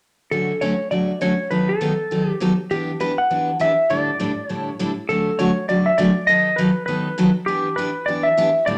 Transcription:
0.31 0.51 D3 soft
0.31 0.51 F#3 medium
0.31 0.52 A3 soft
0.31 0.52 C#4 medium
0.31 0.52 F#4 medium
0.31 0.62 A4 medium
0.61 0.72 D3 medium
0.61 0.72 F#3 medium
0.61 0.73 A3 medium
0.61 0.73 C#4 medium
0.61 0.73 F#4 medium
0.61 0.91 C#5 medium
0.91 1.11 D3 soft
0.91 1.11 F#3 soft
0.91 1.11 A3 medium
0.91 1.11 C#4 soft
0.91 1.11 F#4 medium
0.91 1.21 D5 medium
1.21 1.32 D3 medium
1.21 1.32 F#3 medium
1.21 1.32 A3 medium
1.21 1.32 C#4 medium
1.21 1.33 F#4 medium
1.21 1.52 C#5 medium
1.51 1.71 D#3 medium
1.51 1.71 F#3 medium
1.51 1.71 B3 medium
1.51 1.71 D#4 medium
1.51 1.71 A4 medium
1.51 1.69 B4 medium
1.69 2.30 A4 medium
1.81 1.92 D#3 medium
1.81 1.92 F#3 medium
1.81 1.92 B3 medium
1.81 1.92 D#4 medium
1.81 1.92 A4 medium
2.11 2.31 D#3 medium
2.11 2.31 F#3 medium
2.11 2.31 B3 soft
2.11 2.31 D#4 medium
2.11 2.31 A4 medium
2.30 2.55 G4 medium
2.40 2.51 D#3 medium
2.40 2.52 F#3 medium
2.40 2.52 B3 medium
2.40 2.52 D#4 medium
2.40 2.52 A4 medium
2.70 2.90 E3 medium
2.70 2.90 B3 medium
2.70 2.90 D4 medium
2.70 2.99 G4 medium
2.70 2.91 G4 medium
3.00 3.11 E3 medium
3.00 3.11 B3 medium
3.00 3.12 D4 medium
3.00 3.12 G4 medium
3.00 3.19 B4 medium
3.18 3.57 F#5 loud
3.31 3.50 E3 soft
3.31 3.50 B3 soft
3.31 3.50 D4 medium
3.31 3.50 G4 medium
3.59 3.71 E3 medium
3.59 3.71 B3 medium
3.59 3.71 D4 medium
3.59 3.71 G4 medium
3.59 3.91 E5 medium
3.90 4.09 A2 medium
3.90 4.10 D3 medium
3.90 4.10 G3 medium
3.90 4.10 D4 medium
3.90 4.10 E4 medium
3.90 4.10 A4 medium
3.90 4.48 D5 medium
4.19 4.30 A2 medium
4.19 4.31 D3 medium
4.19 4.31 G3 medium
4.19 4.31 D4 medium
4.19 4.31 E4 medium
4.19 4.31 A4 medium
4.48 4.69 A2 medium
4.48 4.69 D3 medium
4.48 4.69 G3 soft
4.48 4.69 D4 soft
4.48 4.70 E4 soft
4.48 4.70 A4 medium
4.48 4.76 C#5 medium
4.79 4.90 A2 medium
4.79 4.90 D3 medium
4.79 4.90 G3 medium
4.79 4.91 D4 medium
4.79 4.91 E4 medium
4.79 4.91 A4 medium
5.09 5.29 D3 medium
5.09 5.29 F#3 medium
5.09 5.29 A3 medium
5.09 5.29 C#4 medium
5.09 5.30 F#4 medium
5.09 5.40 A4 medium
5.39 5.50 D3 medium
5.39 5.50 F#3 medium
5.39 5.50 A3 medium
5.39 5.50 C#4 medium
5.39 5.50 F#4 medium
5.39 5.68 C#5 medium
5.69 5.88 D3 soft
5.69 5.89 F#3 medium
5.69 5.89 A3 medium
5.69 5.89 C#4 medium
5.69 5.89 F#4 medium
5.69 5.87 D5 medium
5.86 5.99 E5 medium
5.98 6.09 D3 medium
5.98 6.09 F#3 medium
5.98 6.10 A3 medium
5.98 6.10 C#4 medium
5.98 6.10 F#4 medium
5.98 6.27 D5 medium
6.27 6.48 D#3 medium
6.27 6.48 F#3 medium
6.27 6.48 B3 medium
6.27 6.48 D#4 medium
6.27 6.49 A4 medium
6.27 6.59 D#5 medium
6.56 6.69 D#3 medium
6.56 6.69 F#3 medium
6.56 6.69 B3 medium
6.56 6.70 D#4 medium
6.56 6.70 A4 medium
6.56 6.85 B4 medium
6.86 7.08 D#3 medium
6.86 7.08 F#3 medium
6.86 7.08 B3 medium
6.86 7.08 D#4 medium
6.86 7.08 A4 medium
6.86 7.31 B4 medium
7.18 7.29 D#3 medium
7.18 7.29 F#3 medium
7.18 7.29 B3 medium
7.18 7.29 D#4 medium
7.18 7.29 A4 medium
7.46 7.67 E3 medium
7.46 7.68 B3 medium
7.46 7.68 D4 medium
7.46 7.78 G4 medium
7.46 7.68 G4 medium
7.76 7.89 E3 medium
7.76 7.89 B3 medium
7.76 7.89 D4 medium
7.76 7.89 G4 medium
7.76 8.08 B4 medium
8.06 8.27 E3 medium
8.06 8.27 B3 medium
8.06 8.28 D4 medium
8.06 8.28 G4 medium
8.06 8.25 D5 loud
8.23 8.68 E5 medium
8.37 8.48 E3 medium
8.37 8.48 B3 medium
8.37 8.49 D4 medium
8.37 8.49 G4 medium
8.66 8.78 A2 medium
8.66 8.78 D3 medium
8.66 8.78 G3 medium
8.66 8.78 D4 medium
8.66 8.78 E4 medium
8.66 8.78 A4 medium
8.66 8.78 D5 loud

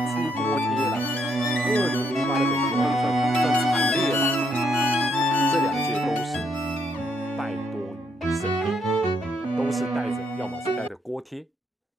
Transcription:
0.00 0.34 B2 medium
0.00 0.38 B5 loud
0.05 0.13 D4 medium
0.13 0.26 B3 medium
0.13 0.24 G#5 medium
0.24 0.33 D4 medium
0.34 0.97 A2 medium
0.34 0.46 C#4 medium
0.34 0.97 A5 medium
0.34 0.56 C#6 loud
0.45 0.57 E4 medium
0.55 0.66 C#4 medium
0.55 0.64 D6 medium
0.65 0.74 E4 medium
0.75 0.86 C#4 medium
0.75 0.96 E6 loud
0.84 0.94 E4 medium
0.94 2.15 B2 medium
0.94 1.06 B3 medium
0.94 2.15 D5 loud
0.94 1.18 F#6 loud
1.04 1.16 D4 medium
1.14 1.25 B3 medium
1.14 1.36 G#6 loud
1.24 1.34 D4 medium
1.35 1.46 B3 medium
1.35 1.57 A6 loud
1.45 1.57 D4 medium
1.55 1.66 B3 medium
1.55 1.77 B6 loud
1.64 1.74 D4 medium
1.75 1.86 B3 medium
1.75 1.95 G#6 loud
1.85 1.95 D4 medium
1.94 2.06 B3 medium
1.94 2.12 F#6 loud
2.04 2.13 D4 medium
2.13 2.74 C#3 loud
2.13 2.25 C#4 medium
2.13 2.23 E5 loud
2.13 3.11 C#6 loud
2.24 2.36 E4 medium
2.34 2.46 C#4 medium
2.34 2.43 G#5 loud
2.45 2.53 E4 medium
2.54 2.65 C#4 medium
2.54 2.73 A#5 loud
2.63 2.73 E4 medium
2.73 3.91 B2 loud
2.73 2.85 B3 medium
2.73 3.94 F#5 loud
2.84 2.95 D4 medium
2.93 3.05 B3 medium
3.04 3.13 D4 medium
3.13 3.25 B3 medium
3.23 3.32 D4 medium
3.33 3.45 E4 medium
3.33 3.42 E6 loud
3.44 3.55 D4 medium
3.54 3.65 E4 medium
3.54 3.62 F#6 loud
3.63 3.72 D4 medium
3.73 3.84 E4 medium
3.73 3.96 G#6 loud
3.82 3.92 D4 medium
3.93 4.54 C#3 loud
3.93 4.05 E4 medium
3.93 4.52 E5 loud
3.93 4.12 A6 loud
4.03 4.14 C#4 medium
4.12 4.24 E4 medium
4.12 4.35 F#6 loud
4.23 4.32 C#4 medium
4.32 4.43 E4 medium
4.32 4.53 E6 loud
4.42 4.51 C#4 medium
4.52 5.11 B2 medium
4.52 4.64 E4 medium
4.52 5.11 G#5 loud
4.52 4.62 E6 loud
4.63 4.75 D4 medium
4.73 4.83 E4 medium
4.73 4.95 F#6 loud
4.82 4.91 D4 medium
4.92 5.03 E4 medium
4.92 5.15 G#6 loud
5.02 5.11 D4 medium
5.12 5.71 C#3 medium
5.12 5.23 E4 medium
5.12 5.74 A5 loud
5.12 5.33 A6 loud
5.21 5.33 C#4 medium
5.31 5.43 E4 medium
5.31 5.55 F#6 loud
5.41 5.50 C#4 medium
5.51 5.63 E4 medium
5.51 5.73 E6 loud
5.61 5.71 C#4 medium
5.72 6.35 D3 medium
5.72 5.80 B3 medium
5.72 6.36 F#5 medium
5.72 5.93 D6 loud
5.94 6.02 E6 medium
6.03 6.11 C#4 medium
6.16 6.23 F#6 loud
6.34 6.98 E2 medium
6.34 6.99 D4 medium
6.34 6.95 E5 medium
6.34 6.42 G#6 loud
6.54 6.78 E6 medium
6.76 6.98 D6 medium
6.96 8.02 A2 medium
6.96 8.03 C#4 medium
6.96 7.89 C#5 medium
6.96 7.60 A5 medium
8.21 8.41 E2 medium
8.21 8.29 E4 medium
8.21 8.41 E4 medium
8.21 8.80 E5 medium
8.41 8.62 F#2 medium
8.41 8.63 F#4 medium
8.61 8.71 G#2 medium
8.61 8.81 G#4 medium
8.61 8.72 G#4 medium
8.82 9.02 A2 medium
8.82 9.02 A4 medium
8.82 9.03 A4 medium
8.82 9.43 C#5 medium
9.02 9.22 F#2 medium
9.02 9.11 F#4 medium
9.02 9.13 F#4 medium
9.22 9.31 E2 medium
9.22 9.30 E4 medium
9.22 9.46 E4 medium
9.41 10.42 B2 medium
9.41 10.41 B3 medium
9.41 10.45 B3 medium
9.41 10.03 D5 medium
10.05 10.88 F#5 medium
10.64 10.88 B2 medium
10.64 10.73 F#4 medium
10.64 10.88 D5 medium

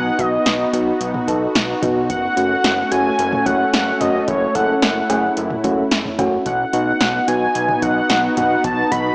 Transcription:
0.00 0.11 B1 loud
0.00 2.06 B3 medium
0.00 2.06 D#4 medium
0.00 4.24 F#4 medium
0.00 0.21 F#5 loud
0.19 0.38 B1 loud
0.19 0.37 B3 medium
0.19 0.37 D#4 medium
0.19 0.37 F#4 medium
0.19 0.73 D#5 medium
0.19 kick medium
0.19 closed hi-hat medium
0.46 0.65 B1 loud
0.46 snare loud
0.46 closed hi-hat medium
0.73 0.92 B1 loud
0.73 0.91 B3 medium
0.73 0.91 D#4 medium
0.73 0.91 F#4 medium
0.73 closed hi-hat medium
1.01 1.20 B1 loud
1.01 closed hi-hat medium
1.14 mid tom medium
1.28 1.47 B1 loud
1.28 1.46 B3 medium
1.28 1.46 D#4 medium
1.28 1.46 A4 medium
1.28 kick loud
1.28 closed hi-hat medium
1.55 1.74 B1 loud
1.55 snare loud
1.55 closed hi-hat medium
1.82 2.11 B1 loud
1.82 2.00 B3 medium
1.82 2.00 D#4 medium
1.82 2.00 F#4 loud
1.82 kick loud
1.82 closed hi-hat medium
1.82 mid tom medium
2.10 2.29 F#1 loud
2.10 6.42 A3 medium
2.10 6.42 C#4 medium
2.10 2.93 F#5 loud
2.10 kick loud
2.10 closed hi-hat medium
2.37 2.56 F#1 loud
2.37 2.55 A3 medium
2.37 2.55 C#4 medium
2.37 2.55 F#4 medium
2.37 closed hi-hat medium
2.64 2.83 F#1 loud
2.64 snare loud
2.64 closed hi-hat medium
2.91 3.11 F#1 loud
2.91 3.10 A3 medium
2.91 3.10 C#4 medium
2.91 3.10 F#4 medium
2.91 3.48 G#5 loud
2.91 closed hi-hat medium
3.19 3.38 F#1 loud
3.19 closed hi-hat medium
3.32 mid tom medium
3.46 3.65 F#1 loud
3.46 3.64 A3 medium
3.46 3.64 C#4 medium
3.46 3.64 F#4 medium
3.46 3.73 F#5 loud
3.46 kick loud
3.46 closed hi-hat medium
3.73 3.92 F#1 loud
3.73 4.02 F#5 loud
3.73 snare loud
3.73 closed hi-hat medium
4.00 4.20 F#1 loud
4.00 4.19 A3 medium
4.00 4.19 C#4 medium
4.00 4.19 F#4 medium
4.00 4.27 D#5 medium
4.00 closed hi-hat medium
4.00 mid tom medium
4.28 4.47 F#1 loud
4.28 6.44 E4 medium
4.28 4.57 C#5 loud
4.28 kick loud
4.28 closed hi-hat medium
4.55 4.74 F#1 loud
4.55 4.73 A3 medium
4.55 4.73 C#4 medium
4.55 4.73 A4 medium
4.55 4.82 F#5 loud
4.55 kick medium
4.55 closed hi-hat medium
4.82 5.02 F#1 loud
4.82 5.33 F#5 medium
4.82 snare loud
4.82 closed hi-hat medium
5.10 5.29 F#1 loud
5.10 5.28 A3 medium
5.10 5.28 C#4 medium
5.10 5.28 G#4 medium
5.10 closed hi-hat medium
5.10 cowbell medium
5.37 5.56 F#1 loud
5.37 closed hi-hat medium
5.50 mid tom medium
5.64 5.83 F#1 medium
5.64 5.82 A3 medium
5.64 5.82 C#4 medium
5.64 5.82 F#4 loud
5.64 kick loud
5.64 closed hi-hat medium
5.91 6.11 F#1 medium
5.91 snare loud
5.91 closed hi-hat medium
6.05 mid tom medium
6.19 6.38 F#1 loud
6.19 6.37 A3 medium
6.19 6.37 C#4 medium
6.19 6.37 F#4 loud
6.19 kick loud
6.19 closed hi-hat medium
6.19 mid tom medium
6.19 cowbell medium
6.46 6.65 B1 loud
6.46 9.14 B3 medium
6.46 9.14 D#4 medium
6.46 9.14 F#4 medium
6.46 7.29 F#5 medium
6.46 kick loud
6.46 closed hi-hat medium
6.73 6.92 B1 loud
6.73 6.91 B3 medium
6.73 6.91 D#4 medium
6.73 6.91 F#4 medium
6.73 closed hi-hat medium
7.01 7.20 B1 loud
7.01 snare loud
7.01 closed hi-hat medium
7.28 7.47 B1 loud
7.28 7.46 B3 medium
7.28 7.46 D#4 medium
7.28 7.46 F#4 medium
7.28 7.84 G#5 loud
7.28 closed hi-hat medium
7.55 7.74 B1 loud
7.55 closed hi-hat medium
7.69 mid tom medium
7.82 8.01 B1 loud
7.82 8.01 B3 medium
7.82 8.01 D#4 medium
7.82 8.01 F#4 medium
7.82 8.36 F#5 loud
7.82 kick medium
7.82 closed hi-hat medium
8.10 8.29 B1 loud
8.10 snare loud
8.10 closed hi-hat medium
8.37 8.56 B1 loud
8.37 8.55 B3 medium
8.37 8.55 D#4 medium
8.37 8.55 F#4 medium
8.37 8.66 F#5 loud
8.37 closed hi-hat medium
8.37 mid tom medium
8.64 8.83 B1 loud
8.64 8.93 A5 loud
8.64 kick loud
8.64 closed hi-hat medium
8.91 9.11 B1 loud
8.91 9.10 B3 medium
8.91 9.10 D#4 medium
8.91 9.10 F#4 medium
8.91 9.14 B5 loud
8.91 kick medium
8.91 closed hi-hat medium

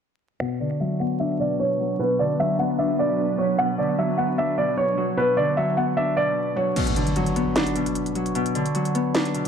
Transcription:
0.40 0.65 B2 medium
0.40 6.72 F#3 medium
0.40 6.72 B3 medium
0.40 6.72 D4 medium
0.40 6.72 B4 medium
0.40 0.56 F#5 loud
0.60 1.45 D3 medium
0.60 0.76 D5 medium
0.80 1.78 F#3 medium
0.80 0.96 E5 medium
1.00 2.59 B3 medium
1.00 1.16 F#5 medium
1.20 2.79 D4 medium
1.20 1.35 E5 medium
1.40 1.98 B2 medium
1.40 1.55 D5 medium
1.60 1.97 C#5 medium
1.80 2.24 F#3 medium
1.99 2.24 B2 medium
1.99 2.15 B4 medium
2.19 3.04 D3 medium
2.19 2.35 D5 medium
2.39 3.37 F#3 medium
2.39 2.55 E5 medium
2.59 4.18 B3 medium
2.59 2.75 F#5 medium
2.79 4.37 D4 medium
2.79 2.94 E5 medium
2.99 3.57 B2 medium
2.99 3.36 D5 medium
3.38 3.63 F#3 medium
3.38 3.54 C#5 medium
3.58 3.83 B2 medium
3.58 3.74 F#5 loud
3.78 4.63 D3 medium
3.78 3.94 D5 medium
3.98 4.96 F#3 medium
3.98 4.14 E5 medium
4.18 5.77 B3 medium
4.18 4.33 F#5 medium
4.38 5.97 D4 loud
4.38 4.54 E5 medium
4.58 5.16 B2 medium
4.58 4.73 D5 medium
4.78 5.15 C#5 medium
4.98 5.42 F#3 medium
5.17 5.42 B2 medium
5.17 5.33 B4 medium
5.37 6.22 D3 medium
5.37 5.53 D5 medium
5.57 6.55 F#3 medium
5.57 5.73 E5 medium
5.77 7.36 B3 medium
5.77 5.93 F#5 medium
5.97 7.55 D4 loud
5.97 6.12 E5 medium
6.17 6.75 B2 medium
6.17 6.54 D5 medium
6.56 6.81 F#3 medium
6.56 6.72 C#5 medium
6.76 7.01 B2 medium
6.76 closed hi-hat medium
6.76 crash medium
6.76 impact medium
6.87 closed hi-hat medium
6.96 7.81 D3 medium
6.96 closed hi-hat medium
7.07 closed hi-hat medium
7.16 8.14 F#3 medium
7.16 closed hi-hat medium
7.26 closed hi-hat soft
7.36 8.94 B3 medium
7.36 closed hi-hat medium
7.56 9.14 D4 loud
7.56 snare loud
7.56 closed hi-hat medium
7.66 closed hi-hat medium
7.76 8.34 B2 medium
7.76 closed hi-hat medium
7.86 closed hi-hat medium
7.95 closed hi-hat medium
8.06 closed hi-hat soft
8.15 8.60 F#3 medium
8.15 closed hi-hat medium
8.26 closed hi-hat medium
8.35 8.60 B2 loud
8.35 closed hi-hat medium
8.46 closed hi-hat medium
8.55 9.40 D3 medium
8.55 closed hi-hat medium
8.66 closed hi-hat medium
8.75 9.48 F#3 medium
8.75 closed hi-hat medium
8.85 closed hi-hat soft
8.95 9.48 B3 medium
8.95 closed hi-hat medium
9.15 9.48 D4 loud
9.15 snare loud
9.15 closed hi-hat medium
9.25 closed hi-hat medium
9.34 9.48 B2 medium
9.34 closed hi-hat medium

